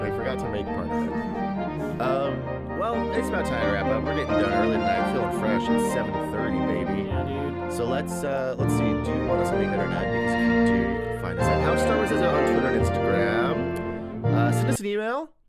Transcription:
Already playing: G1 G3 G4 G5
0.00 G4
0.19 D#2 D#3 G3 A#3 D#4 G4 D#5 G5 A#5
0.31 G3
0.42 A3 A#3 A4 D#5 A5 A#5
0.53 G3 G4 G5
0.65 D#3 A3 A#3 A4 D#5 A5 A#5
0.77 G3
0.88 A#3 A#4 D#5 A#5
1.00 G3
1.10 D#3 A3 A#3 A4 D#5 A5 A#5
1.24 G3
1.34 G3 A#3 G4 D#5 G5 A#5
1.45 G3
1.56 D2 D3 F3 G#3 A#3 F4 F5 A#5
1.68 D#3 F3 D#4 D#5
1.78 D3 G#3 A#3 D4 D5 F5 A#5
1.91 D#3 F3 D#4 D#5
2.01 D3 F3 G#3 A#3 F4 F5 A#5
2.13 F3
2.24 D#2 C3 D#3 G3 A#3 C4 C5 D#5 A#5
2.36 G3
2.46 D#3 G3 A#3 D#5 A#5
2.58 G3
2.69 D#3 G3 A#3 D#5 A#5
2.81 G3
2.91 D#2 G3 A#3 D#4 A#4 D#5 A#5
3.14 G3 C4 D#4 C5 D#5 A#5 C6
3.27 A#3 A#4 A#5
3.36 G3 C4 D#4 D#5 A#5
3.40 C5 C6
3.59 G3 D4 D#4 D5 D#5 G5 D6
3.81 G3 C4 D#4 C5 D#5 G5
3.85 C6
4.05 G3 D4 D#4 D5 D#5 G5 D6
4.27 F3 A3 D#4 F4 D#5 F5 A5 D#6
4.51 F3 D#4 F4 F5 A5 F6
4.63 D#4 D#5 D#6
4.73 F3 D#4 F4 F5 A5 F6
4.95 D2 F3 G3 A#3 D4 F4 G4 F5 G5 A#5
5.18 F3 D4 F4 F5 A#5
5.32 G3 G4 G5
5.41 F3 A#3 D4 A#4 F5 A#5
5.64 D#2 G3 A#3 D#4 A#4 D#5 A#5
5.89 G3 C4 D#4 C5 D#5 A#5 C6
6.02 A#3 A#4 A#5
6.12 G3 A#3 D#4 A#4 D#5 A#5
6.35 G3 C4 D#4 C5 D#5 G5 C6
6.61 G3 D#4 D#5 G5
6.85 G3 D#4 G4 D#5 G5
7.10 F2 F3 A#3 D4 F4 F5 A#5
7.35 F3 D4 F5 A#5
7.59 F3 D4 F5 A#5
7.85 F3 A3 C4 F5 A5
8.10 F3 C4 F5 A5
8.33 F3 C4 F5 A5
8.57 D2 A#2 D3 D4 F4 A#4 D5
9.04 D#2 D#3 D#4 G4 C5 D#5
9.27 F1 F2 F3 F4 A#4 D5 F5
9.52 G1 G2 G3 G4 A#4 D#5 G5
9.75 F1 F2 F3 F4 A4 D5 F5
9.99 A#1 A#2 A#3 A#4 D5 F5 A#5
10.69 G4
10.93 A4
11.16 A#4
11.38 D#2 D#3 C4 A4 C5 F5 A5
11.51 G3 D#4
11.62 D#3 C4 G4 A#4 D#5 G5
11.73 G3 D#4
11.84 D#3 C4 D4 F4 A#4 D5
11.96 G3 D#4
12.07 D#2 D#3 C4 D#4 G4 C5 D#5
12.19 G3 D#4
12.31 D#3 C4 F4 A4 D5 F5
12.44 G3 D#4
12.55 D#3 C4 G4 A#4 D#5 G5
12.67 G3 D#4
12.79 F1 F2 F3 A#3 D4 A#4 D5 F5
12.83 F4
12.92 A#3 F4
13.04 F3 D4
13.15 A#3 F4
13.27 F3 D4
13.40 A#3 F4
13.51 F1 F2 A3 C4 F4 C5
13.63 A3 A4
13.76 C4 F4
13.88 A3 A4
14.00 C4 F4
14.11 A3 A4
14.24 A#1 A#2 A#3 D4 F4 G4 A#4 D5 F5
14.46 A#3 F4 A4 D5 F5
14.70 A#3 D#4 G4 C5 D#5 F5

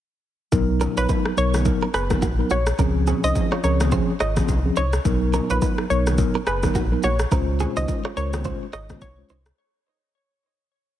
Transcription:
0.52 B1 F#3 B3 D#4 A#4, kick, low conga, shaker
0.81 C#4 A#4, low bongo, low conga, shaker
0.97 A#1 F4 B4 C#5, shaker
1.09 D#4 B4, kick, high bongo, shaker
1.26 cross-stick
1.37 B1 F#3 B3 D#4 A#4 C#5, shaker
1.54 cross-stick, low bongo, shaker
1.65 F#3 B3 D#4 A#4, kick, low conga, shaker
1.83 C#4 A#4
1.94 F#1 B3 G#4 B4, cross-stick, shaker
2.10 F#3 B3 D#4 A#4, kick, cross-stick, low bongo, shaker
2.22 A#1 A#3 F#4, kick, high bongo, shaker
2.38 F#3 B3 D#4 A#4
2.50 A#1 A#3 F#4 C#5, shaker
2.66 cross-stick, shaker
2.79 C#2 F3 C4 C#4 G#4 A#4, kick, low conga, shaker
3.07 C4 G#4, low bongo, low conga, shaker
3.23 C2 D#4 C5 D#5, shaker
3.35 kick, high bongo, shaker
3.52 F4 C#5, cross-stick
3.63 C#2 F3 C4 C#4 G#4 A#4 C#5, shaker
3.80 cross-stick, low bongo, shaker
3.91 F3 C4 C#4 F4 G#4 C5, kick, low conga, shaker
4.20 G#1 F4 C#5 D#5, cross-stick, shaker
4.36 F3 C4 C#4 G#4, kick, cross-stick, low bongo, shaker
4.48 C2, kick, high bongo, shaker
4.65 F3 C4 C#4 G#4
4.76 C2 D#4 C5 C#5, shaker
4.93 cross-stick, shaker
5.05 B1 F#3 B3 D#4 A#4, kick, low conga, shaker
5.33 C#4 A#4, low bongo, low conga, shaker
5.50 A#1 F4 B4 C#5, shaker
5.62 D#4 B4, kick, high bongo, shaker
5.78 cross-stick
5.90 B1 F#3 B3 D#4 A#4 C#5, shaker
6.07 cross-stick, low bongo, shaker
6.18 F#3 B3 D#4 A#4, kick, low conga, shaker
6.35 C#4 A#4
6.47 F#1 B3 G#4 B4, cross-stick, shaker
6.63 F#3 B3 D#4 A#4, kick, cross-stick, low bongo, shaker
6.75 A#1 A#3 F#4, kick, high bongo, shaker
6.91 F#3 B3 D#4 A#4
7.03 A#1 A#3 F#4 C#5, shaker
7.19 cross-stick, shaker
7.32 C#2 G#3 C#4 F4 A#4 C5, kick, low conga, shaker
7.60 C4 G#4, low bongo, low conga, shaker
7.76 C2 D#4 C5 D#5, low bongo, shaker
7.88 kick, high bongo, shaker
8.05 F4 C#5, cross-stick
8.16 C#2 G#3 C#4 F4 A#4 C5 C#5, shaker
8.33 cross-stick, low bongo, shaker
8.44 G#3 C#4 F4 C5, kick, low conga, shaker
8.73 G#1 F4 C#5 D#5, cross-stick, high bongo, shaker
8.89 G#3 C#4 F4 C5, kick, cross-stick, low bongo, shaker
9.01 C2 C#5, kick, high bongo, shaker
9.18 G#3 C#4 F4 C5
9.29 C2 D#4 C5, high bongo, shaker
9.46 cross-stick, shaker

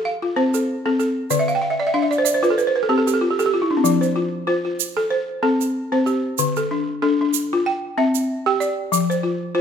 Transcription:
Already playing: A4
0.05 F5
0.22 F4
0.36 C4 C5
0.54 A4, shaker
0.86 C4 A4
1.00 A4, shaker
1.30 D3 D5, shaker
1.39 E5
1.48 F5, shaker
1.55 G5
1.62 F5
1.70 E5
1.80 D5
1.87 E5
1.94 D4 F5
2.02 E5
2.11 D5, shaker
2.18 C5
2.25 D5, shaker
2.34 C5
2.43 F4 B4, shaker
2.50 A4
2.58 B4, shaker
2.67 C5
2.76 B4
2.83 A4
2.89 C4 G4
2.98 A4
3.07 G4, shaker
3.14 A4
3.21 F4
3.31 G4
3.39 G4 A4, shaker
3.46 G4
3.54 F4
3.62 E4
3.71 D4
3.77 C4
3.84 F3, shaker
4.01 C5, shaker
4.16 F4
4.47 F4 C5
4.65 F4
4.80 shaker
4.97 A4
5.10 C5
5.43 C4 A4
5.61 shaker
5.92 C4 C5
6.06 G4, shaker
6.38 D3, shaker
6.56 A4, shaker
6.71 D4
7.02 D4 A4
7.21 D4
7.34 shaker
7.53 F4
7.66 G5
7.98 C4 E5
8.15 shaker
8.46 G4 G5
8.60 D5, shaker
8.92 F3, shaker
9.10 C5, shaker
9.23 F4
9.55 F4 C5

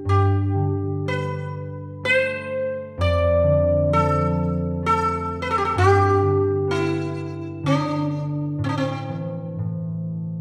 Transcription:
Already playing: B3 D4
0.05 G2
0.09 G4
0.55 D3
1.06 G3 B4
2.03 A3 C5
2.98 F2 D5
3.43 D3
3.89 F3 A4
4.83 A3 A4
5.42 B4
5.51 A4
5.58 G4
5.65 A4
5.75 G2 G4
6.22 D3
6.67 B3 E4
7.63 D3 D4
8.58 A2
8.64 C4
8.69 D4
8.78 C4
9.09 E3
9.58 A2

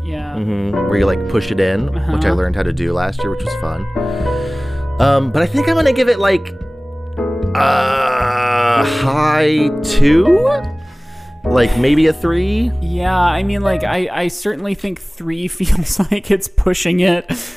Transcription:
Already playing: D#2 B4 C#5
0.19 E2
0.73 A#2 F#3 C#4 F4 B4
0.99 D#2
1.09 A#4
1.79 C#2
2.59 C2
3.19 B4
3.40 A#1
3.47 C5
3.95 A#2 G#3 D#4 F4
4.20 C#2
4.26 B4
5.00 G#2
5.57 B4
5.80 F2 A#4
6.61 D#2
7.17 A3 B3 E4 G#4
7.42 F#2
7.96 muted upright bass stroke
8.20 G#2
8.76 C#4 D#4 G#4 A4
9.01 B2
9.58 A3 C#4 D#4 G#4
9.83 F#2
9.89 G#4
10.09 D#2 B4
10.25 D#5
10.36 B1
10.47 G#5
10.63 E2
11.44 D#2 G#3 B3 D#4 F#4
12.24 C#2
13.05 B1
13.66 D#5
13.85 A#1

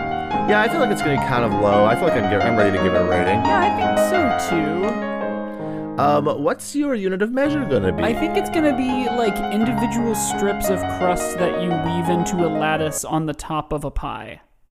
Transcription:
Already playing: D#2 F5
0.11 F#5
0.31 D#3 G#3 C4 G#5
0.48 F#5
0.67 D#3 G#3 C4 F5
0.82 F#5
1.00 C#2 F5
1.18 A#5
1.36 F3 G#3 C#4
1.51 G#5
1.72 F3 G#3 C#4 F#5
1.90 F5
2.07 F#2 D#5
2.23 F#5
2.40 F#3 A#3 D#4 F5
2.59 D#5
2.77 F#3 A#3 D#4 C#5
2.95 D#5
3.12 F#2 F#5
3.27 G#5
3.45 G#3 C4 D#4 A#5
3.62 G#5
3.81 G#3 C4 D#4 F#5
3.97 D#5
4.14 F2 F5
4.31 F#5
4.48 G#3 C#4 G#4 F5
4.83 G#3 C#4 G#4 D#5
5.02 C#5
5.21 G#3 D#4 G#4 C5
5.59 D#3
5.98 G#2
7.43 C#2 C#5
7.83 G#3 F4 G#4
7.98 D#5
8.16 G#3 F4 G#4 F5
8.34 F#5
8.52 D#2 F5
8.71 F#5
8.89 G#3 C4 G#4 G#5
9.07 F#5
9.24 G#3 C4 G#4 F5
9.43 F#5
9.60 C#2 F5
9.78 A#5
9.98 G#3 C#4 G#4
10.13 G#5
10.30 G#3 C#4 G#4 F#5
10.48 F5
10.64 F#2 D#5
10.83 F#5
11.01 A#3 D#4 F#4 F5
11.20 D#5
11.38 A#3 D#4 F#4 C#5
11.54 D#5
11.71 F#2 F#5
11.86 A#5
12.05 G#3 C4 G#4 G#5
12.20 F#5
12.38 G#3 C4 G#4 F5
12.55 D#5
12.73 F2 C#5

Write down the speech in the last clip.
Yeah, I feel like it's going to be kind of low. I feel like I'm I'm ready to give it a rating. Yeah, I think so too. Um, what's your unit of measure going to be? I think it's gonna be like individual strips of crust that you weave into a lattice on the top of a pie.